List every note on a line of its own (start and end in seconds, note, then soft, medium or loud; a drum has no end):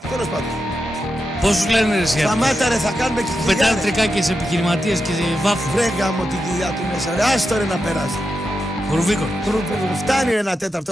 0.04 0.25 D#1 loud
0.04 0.36 D#2 medium
0.04 0.69 D#2 medium
0.04 0.36 A#2 medium
0.04 0.68 A#2 medium
0.04 0.38 D#3 loud
0.04 0.36 D#3 loud
0.04 0.37 G3 medium
0.04 0.38 A#3 medium
0.04 7.77 D#4 medium
0.04 0.40 D#4 loud
0.04 5.18 G4 medium
0.04 5.19 A#4 medium
0.04 2.61 G5 medium
0.04 1.04 A#5 loud
0.36 0.58 D#1 medium
0.36 0.69 D#2 medium
0.36 0.53 A#2 medium
0.36 0.70 D#3 medium
0.36 0.52 D#3 medium
0.36 0.70 G3 medium
0.36 0.71 A#3 medium
0.36 0.72 D#4 medium
0.52 0.69 A#2 medium
0.52 0.70 D#3 medium
0.69 0.90 D#1 medium
0.69 1.01 D#2 loud
0.69 1.98 D#2 medium
0.69 1.18 A#2 medium
0.69 0.86 A#2 loud
0.69 0.89 D#3 medium
0.69 0.84 D#3 loud
0.69 0.88 G3 loud
0.69 0.88 A#3 medium
0.69 0.87 D#4 loud
0.85 1.01 A#2 medium
0.85 1.02 D#3 medium
0.85 1.03 A#3 medium
0.85 1.03 D#4 medium
0.89 1.03 D#3 medium
0.89 1.03 G3 medium
1.01 1.24 D#1 medium
1.01 1.50 D#2 medium
1.01 1.19 A#2 medium
1.01 1.17 D#3 medium
1.01 1.96 A#3 medium
1.01 1.37 G5 medium
1.01 muted overdriven electric guitar stroke medium
1.18 1.65 A#2 medium
1.18 1.66 D#3 medium
1.18 1.52 G3 medium
1.18 1.50 A#3 medium
1.18 1.50 D#4 medium
1.22 1.52 D#3 medium
1.34 1.55 D#1 medium
1.34 3.27 D#4 medium
1.34 2.01 F5 medium
1.50 1.65 D#3 medium
1.50 1.68 G3 medium
1.50 1.67 A#3 medium
1.50 1.70 D#4 medium
1.66 1.88 D#1 loud
1.66 1.98 D#2 medium
1.66 1.83 A#2 medium
1.66 1.85 D#3 medium
1.66 1.81 D#3 medium
1.66 1.85 G3 medium
1.66 1.83 A#3 medium
1.70 1.82 D#4 medium
1.82 1.99 A#2 medium
1.82 2.00 D#3 medium
1.82 1.99 D#3 medium
1.82 2.00 G3 medium
1.82 1.99 A#3 medium
1.82 2.01 D#4 medium
1.98 2.20 D#1 medium
1.98 2.47 D#2 medium
1.98 2.30 D#2 medium
1.98 2.47 A#2 loud
1.98 2.31 A#2 loud
1.98 2.17 D#3 loud
1.98 2.32 D#3 loud
1.98 2.17 G3 medium
1.98 2.15 A#3 loud
1.98 2.14 D#4 loud
1.98 2.47 D#5 medium
2.15 2.29 D#3 medium
2.15 2.31 G3 medium
2.15 2.32 A#3 medium
2.15 2.34 D#4 medium
2.30 2.52 A#1 medium
2.30 2.62 D#2 medium
2.30 2.48 A#2 medium
2.30 2.63 D#3 medium
2.30 2.46 D#3 medium
2.30 2.64 G3 medium
2.30 2.64 A#3 medium
2.30 2.65 D#4 medium
2.47 2.63 A#2 medium
2.47 2.63 D#3 medium
2.63 2.85 D#1 loud
2.63 3.27 D#2 medium
2.63 2.94 D#2 medium
2.63 3.27 A#2 medium
2.63 2.95 A#2 medium
2.63 2.94 D#3 medium
2.63 2.95 D#3 loud
2.63 2.96 G3 loud
2.63 2.96 A#3 loud
2.63 2.98 D#4 medium
2.63 5.19 F5 medium
2.63 3.63 A#5 loud
2.95 3.17 D#1 medium
2.95 3.26 D#2 medium
2.95 3.12 A#2 medium
2.95 3.28 D#3 medium
2.95 3.10 D#3 medium
2.95 3.29 G3 medium
2.95 3.29 A#3 medium
2.95 3.30 D#4 medium
3.11 3.27 A#2 medium
3.11 3.27 D#3 medium
3.27 3.49 D#1 loud
3.27 3.57 D#2 medium
3.27 3.76 D#2 loud
3.27 3.43 A#2 loud
3.27 3.76 A#2 medium
3.27 3.42 D#3 loud
3.27 3.45 D#3 loud
3.27 3.45 G3 loud
3.27 3.43 A#3 loud
3.31 3.43 D#4 loud
3.43 3.59 A#2 medium
3.43 3.59 D#3 medium
3.43 3.61 G3 medium
3.43 3.60 A#3 medium
3.43 3.61 D#4 medium
3.59 3.81 D#1 medium
3.59 4.08 D#2 medium
3.59 3.75 A#2 medium
3.59 3.73 D#3 medium
3.59 4.55 A#3 medium
3.59 3.93 G5 medium
3.59 muted overdriven electric guitar stroke medium
3.74 4.23 A#2 medium
3.74 4.24 D#3 medium
3.74 4.08 A#3 medium
3.74 4.07 D#4 medium
3.78 4.10 D#3 medium
3.78 4.10 G3 medium
3.92 4.13 D#1 medium
3.92 5.21 D#4 medium
3.92 4.59 F5 loud
4.08 4.23 D#3 medium
4.08 4.25 G3 medium
4.08 4.25 A#3 medium
4.08 4.26 D#4 medium
4.23 4.45 D#1 medium
4.23 4.55 D#2 medium
4.23 4.40 A#2 medium
4.23 4.42 D#3 medium
4.23 4.39 D#3 medium
4.23 4.42 G3 medium
4.23 4.40 A#3 medium
4.28 4.38 D#4 medium
4.40 4.56 A#2 medium
4.40 4.56 D#3 medium
4.40 4.55 D#3 medium
4.40 4.58 G3 medium
4.40 4.57 A#3 medium
4.40 4.58 D#4 medium
4.56 5.05 D#2 loud
4.56 4.87 D#2 medium
4.56 4.77 D#2 loud
4.56 5.05 A#2 medium
4.56 4.88 A#2 medium
4.56 4.75 D#3 loud
4.56 4.89 D#3 loud
4.56 4.74 G3 loud
4.56 4.73 A#3 loud
4.56 4.72 D#4 loud
4.56 5.06 D#5 loud
4.73 4.87 D#3 medium
4.73 4.89 G3 medium
4.73 4.89 A#3 medium
4.73 4.90 D#4 medium
4.88 5.10 A#1 medium
4.88 5.19 D#2 medium
4.88 5.05 A#2 medium
4.88 5.19 D#3 medium
4.88 5.03 D#3 medium
4.88 5.22 G3 medium
4.88 5.20 A#3 medium
4.88 5.20 D#4 medium
5.04 5.20 A#2 medium
5.04 5.19 D#3 medium
5.20 5.42 C2 loud
5.20 5.52 C3 medium
5.20 5.84 C3 medium
5.20 7.78 G3 medium
5.20 5.53 G3 medium
5.20 5.54 C4 medium
5.20 5.53 C4 medium
5.20 5.54 D#4 medium
5.20 7.77 C5 medium
5.20 6.20 C6 loud
5.25 5.56 G4 loud
5.53 5.75 C2 medium
5.53 5.85 C3 medium
5.53 5.86 G3 medium
5.53 5.70 G3 medium
5.53 5.86 C4 medium
5.53 5.68 C4 medium
5.53 5.87 D#4 medium
5.53 5.89 G4 medium
5.69 5.87 G3 medium
5.69 5.87 C4 medium
5.86 6.07 C2 medium
5.86 6.34 C3 medium
5.86 6.17 C3 loud
5.86 6.19 G3 loud
5.86 6.04 G3 loud
5.86 6.04 C4 medium
5.86 6.01 C4 loud
5.86 6.02 D#4 loud
5.86 6.01 G4 loud
6.02 6.19 G3 medium
6.02 6.19 C4 medium
6.02 6.18 C4 medium
6.02 6.18 D#4 medium
6.02 6.19 G4 medium
6.18 6.39 C2 medium
6.18 6.67 C3 medium
6.18 6.36 G3 medium
6.18 6.34 C4 medium
6.18 7.14 D#4 medium
6.18 6.52 G#5 loud
6.18 muted overdriven electric guitar stroke medium
6.34 6.84 G3 medium
6.34 6.84 C4 medium
6.34 6.69 C4 medium
6.34 6.68 D#4 medium
6.34 6.67 G4 medium
6.51 6.71 C2 medium
6.51 8.44 G4 medium
6.51 7.16 G5 loud
6.67 6.83 C4 medium
6.67 6.84 D#4 medium
6.67 6.85 G4 medium
6.83 7.04 C2 medium
6.83 7.15 C3 medium
6.83 7.16 G3 medium
6.83 7.00 G3 medium
6.83 7.00 C4 medium
6.83 6.98 C4 medium
6.83 6.99 D#4 medium
6.83 6.98 G4 medium
6.98 7.16 G3 medium
6.98 7.16 C4 medium
6.98 7.16 D#4 medium
6.98 7.18 G4 medium
7.15 7.36 C2 medium
7.15 7.64 C3 loud
7.15 7.46 C3 medium
7.15 7.48 G3 loud
7.15 7.33 C4 medium
7.15 7.48 C4 loud
7.15 7.32 D#4 loud
7.15 7.31 G4 loud
7.15 7.64 D#5 medium
7.31 7.48 C4 medium
7.31 7.49 D#4 medium
7.31 7.50 G4 medium
7.48 7.69 G1 medium
7.48 7.78 C3 medium
7.48 7.81 G3 medium
7.48 7.65 G3 medium
7.48 7.79 C4 medium
7.48 7.62 C4 loud
7.48 7.79 D#4 medium
7.48 7.83 G4 medium
7.63 7.81 G3 medium
7.63 7.78 C4 medium
7.79 8.01 G1 loud
7.79 8.10 G2 loud
7.79 8.44 G2 medium
7.79 8.11 D3 medium
7.79 8.45 D3 loud
7.79 8.12 G3 loud
7.79 8.12 B3 medium
7.79 10.32 D4 medium
7.79 8.13 D4 loud
7.79 10.32 A4 medium
7.79 10.32 B4 medium
7.79 8.79 B5 loud
7.83 8.15 G4 loud
8.11 8.34 G1 loud
8.11 8.43 G2 medium
8.11 8.28 D3 medium
8.11 8.27 G3 medium
8.11 8.46 G3 medium
8.11 8.46 B3 medium
8.11 8.46 D4 medium
8.16 8.48 G4 medium
8.27 8.44 D3 medium
8.27 8.45 G3 medium
8.44 8.66 G1 loud
8.44 8.75 G2 medium
8.44 8.93 G2 medium
8.44 8.60 D3 loud
8.44 8.94 D3 medium
8.44 8.59 G3 loud
8.44 8.65 G3 loud
8.44 8.63 B3 loud
8.44 8.62 D4 loud
8.48 8.62 G4 loud
8.60 8.76 D3 medium
8.60 8.77 G3 medium
8.60 8.77 D4 medium
8.60 8.78 G4 medium
8.65 8.77 G3 medium
8.65 8.77 B3 medium
8.76 8.98 G1 medium
8.76 9.25 G2 medium
8.76 8.92 D3 medium
8.76 8.91 G3 medium
8.76 9.72 D4 medium
8.76 9.08 G5 loud
8.76 muted overdriven electric guitar stroke soft
8.92 9.41 D3 medium
8.92 9.42 G3 medium
8.92 9.27 B3 medium
8.92 9.26 D4 medium
8.92 9.25 G4 medium
8.96 9.28 G3 medium
9.08 9.30 G1 medium
9.08 10.32 G4 medium
9.08 9.76 G5 loud
9.26 9.41 G3 medium
9.26 9.41 B3 medium
9.26 9.42 D4 medium
9.26 9.43 G4 medium
9.41 9.63 G1 medium
9.41 9.72 G2 medium
9.41 9.58 D3 medium
9.41 9.61 G3 medium
9.41 9.56 G3 medium
9.41 9.59 B3 medium
9.41 9.58 D4 medium
9.41 9.58 G4 medium
9.57 9.73 D3 medium
9.57 9.75 G3 medium
9.57 9.75 B3 medium
9.57 9.75 D4 medium
9.57 9.77 G4 medium
9.62 9.75 G3 medium
9.73 10.05 G2 medium
9.73 10.22 G2 medium
9.73 9.95 G2 medium
9.73 10.06 D3 loud
9.73 10.23 D3 medium
9.73 9.94 G3 loud
9.73 10.08 G3 medium
9.73 9.92 B3 medium
9.73 9.91 D4 loud
9.73 9.91 G4 loud
9.73 10.25 F#5 medium
9.91 10.05 G3 medium
9.91 10.06 B3 medium
9.91 10.07 D4 medium
9.91 10.09 G4 medium
10.06 10.27 D2 medium
10.06 10.32 G2 medium
10.06 10.23 D3 medium
10.06 10.32 G3 medium
10.06 10.22 G3 medium
10.06 10.32 B3 medium
10.06 10.32 D4 medium
10.06 10.32 G4 medium
10.22 10.32 D3 medium
10.22 10.32 G3 medium
10.22 10.32 G5 loud